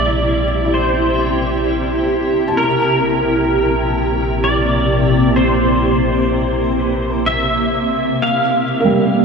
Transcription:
0.00 2.53 A#1 medium
0.00 8.22 C3 medium
0.00 0.43 G3 medium
0.00 2.59 A#3 medium
0.00 8.22 E4 medium
0.00 8.22 G4 medium
0.00 0.77 D5 medium
0.65 2.67 E4 medium
0.74 2.08 C5 medium
2.48 4.57 A5 medium
2.57 8.17 A#1 medium
2.57 3.93 A#4 loud
2.73 8.21 A#3 medium
4.44 5.36 D5 medium
5.36 7.22 C5 medium
7.26 8.22 E5 medium
8.22 9.24 A#2 medium
8.22 9.24 F5 medium
8.69 9.24 A#3 medium
8.80 9.24 A#4 medium
8.85 9.24 G3 medium

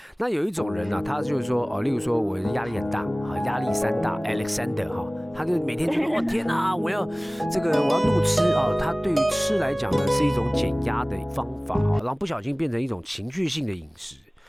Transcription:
0.57 2.40 G#2 soft
0.91 1.81 D#3 soft
1.21 2.41 B3 soft
1.83 2.42 D#3 soft
2.14 2.44 D#4 soft
2.44 4.25 C#2 soft
2.76 3.65 G#2 soft
3.06 4.25 C#3 soft
3.36 3.51 G#5 medium
3.51 3.66 F#5 soft
3.67 4.27 G#2 soft
3.67 3.82 E5 medium
3.82 4.25 C#5 soft
3.97 4.28 E3 soft
4.29 6.11 G#2 soft
4.59 5.51 D#3 soft
4.90 6.11 B3 soft
5.52 6.13 D#3 soft
5.83 6.14 D#4 soft
6.14 7.98 A#2 soft
6.45 7.39 E3 soft
6.77 7.99 G#3 soft
7.40 8.01 E3 soft
7.40 7.54 G#5 medium
7.55 7.70 E5 soft
7.72 8.02 C#4 soft
7.72 7.88 B4 medium
7.72 8.01 D#5 soft
7.90 8.32 B4 medium
8.03 9.87 G#1 medium
8.03 9.86 G#3 soft
8.37 9.15 D#5 medium
8.66 9.87 F#4 soft
8.66 9.87 G#4 soft
8.66 9.87 B4 soft
9.16 9.30 D#5 medium
9.31 9.92 C#5 medium
9.91 11.72 C#2 medium
9.91 11.72 C#3 medium
9.91 9.97 B4 medium
9.98 10.04 C#5 soft
10.07 10.50 B4 medium
10.53 11.72 B3 soft
10.53 11.72 C#4 soft
10.53 11.72 E4 soft
11.74 11.99 G#1 medium
11.74 11.99 G#3 medium

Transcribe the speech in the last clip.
那有一种人呢，他就是说哦，例如说我压力很大，啊，压力山大，Alexander 哈，他就每天就说，哦天哪，我要 这个我要怒吃啊。他对于吃来讲呢，是一种减压的方法哈，然后不小心变成一种情绪性的饮食。